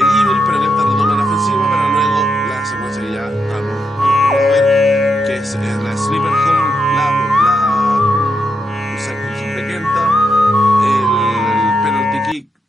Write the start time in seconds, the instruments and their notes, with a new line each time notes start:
Already playing: tanpura C#2 G#2 C#3, bansuri D#6
0.23 tanpura C#2
0.27 bansuri C#6
0.85 tanpura G#2
1.01 bansuri D#6
1.14 bansuri C#6
1.26 bansuri C6
1.48 tanpura C#3
2.09 tanpura C#3
2.73 tanpura C#2
3.32 tanpura G#2
3.96 tanpura C#3, bansuri C#6
4.31 bansuri C#5
4.57 tanpura C#3
5.19 tanpura C#2
5.52 tanpura G#2
5.98 bansuri C#6
6.11 tanpura C#3
6.33 bansuri D#6
6.59 bansuri C#6
6.73 tanpura C#3
6.79 bansuri C6
7.29 bansuri D#6
7.36 tanpura C#2
7.68 bansuri C#6
7.99 tanpura G#2
8.61 tanpura C#3
9.22 tanpura C#3
9.84 tanpura C#2, bansuri C#6
10.06 bansuri D#6
10.30 bansuri D#6
10.46 tanpura G#2
10.53 bansuri C#6
11.03 tanpura C#3, bansuri C6
11.34 bansuri C6
11.38 bansuri A#5
11.68 tanpura C#3